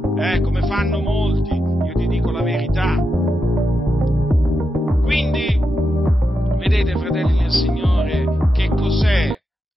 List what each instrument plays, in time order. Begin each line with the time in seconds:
Already playing: ambient pad C3 G#3 G4
0.04 fingered electric bass G#2, tine electric piano G#3 C4 D#4 G4, clean electric guitar C4
0.19 clean electric guitar D#4
0.33 fingered electric bass G1, muted clean electric guitar stroke
0.63 tine electric piano G#3 C4 D#4 G4, clean electric guitar F4
0.78 fingered electric bass D#2, muted clean electric guitar stroke
0.92 clean electric guitar D#4
1.07 fingered electric bass G#1, clean electric guitar D#4
1.51 fingered electric bass F2, clean electric guitar C4
1.66 muted clean electric guitar stroke
1.81 clean electric guitar D#4
1.95 fingered electric bass A#1, ambient pad D3 A#3 G#4, tine electric piano A#3 D4 F4 G#4
2.10 muted clean electric guitar stroke
2.24 tine electric piano A#3 D4 F4 G#4, clean electric guitar A#3
2.39 fingered electric bass A#2, clean electric guitar C4
2.54 clean electric guitar D4
2.69 fingered electric bass G#1, muted clean electric guitar stroke
2.83 tine electric piano A#3 D4 F4 G#4
2.98 clean electric guitar F4
3.13 fingered electric bass F2
3.28 clean electric guitar D4
3.42 fingered electric bass A#1, muted clean electric guitar stroke
3.57 clean electric guitar D4
3.86 fingered electric bass A#1
4.01 clean electric guitar C4
4.30 fingered electric bass D#2, ambient pad G3 G4 D5, tine electric piano A#3 D4 D#4 G4, kick, closed hi-hat
4.45 muted clean electric guitar stroke, closed hi-hat
4.60 clean electric guitar A#3
4.75 fingered electric bass D#3, tine electric piano A#3 D4 D#4 G4, clean electric guitar C4, closed hi-hat
4.89 clean electric guitar D4, kick, snare, clap, closed hi-hat
5.04 fingered electric bass D2, muted clean electric guitar stroke, closed hi-hat
5.33 tine electric piano A#3 D4 D#4 G4, clean electric guitar D#4, closed hi-hat
5.48 fingered electric bass A#1, muted clean electric guitar stroke, kick, closed hi-hat
5.63 clean electric guitar D4, closed hi-hat
5.78 fingered electric bass D#2, clean electric guitar D4
5.92 closed hi-hat
6.07 kick, snare, clap, closed hi-hat
6.22 fingered electric bass A#1, clean electric guitar C4, closed hi-hat
6.36 muted clean electric guitar stroke
6.51 clean electric guitar D4, closed hi-hat
6.66 fingered electric bass D#2, ambient pad C3 A#3 D#4, tine electric piano A#3 C4 D#4 G4, kick, closed hi-hat, shaker
6.80 muted clean electric guitar stroke, closed hi-hat, shaker
6.95 tine electric piano A#3 C4 D#4 G4, clean electric guitar A#3, shaker
7.10 fingered electric bass D#3, clean electric guitar C4, closed hi-hat, shaker
7.25 clean electric guitar D#4, kick, snare, clap, closed hi-hat, shaker
7.39 fingered electric bass A#1, muted clean electric guitar stroke, closed hi-hat, shaker
7.54 tine electric piano A#3 C4 D#4 G4, shaker
7.69 clean electric guitar F4, closed hi-hat, shaker
7.84 fingered electric bass G2, kick, closed hi-hat, shaker
7.98 clean electric guitar D#4, closed hi-hat, shaker
8.13 fingered electric bass D#2, muted clean electric guitar stroke, shaker
8.27 clean electric guitar D#4, closed hi-hat, shaker
8.42 kick, snare, clap, closed hi-hat, shaker
8.57 fingered electric bass A1, closed hi-hat, shaker
8.71 fingered electric bass G#1, tine electric piano G#3 C4 D#4 G4, ambient pad G#3 G4, clean electric guitar C4, shaker
8.86 closed hi-hat, shaker
9.01 kick, closed hi-hat, shaker
9.16 muted clean electric guitar stroke, closed hi-hat, shaker
9.30 clean electric guitar A#3, shaker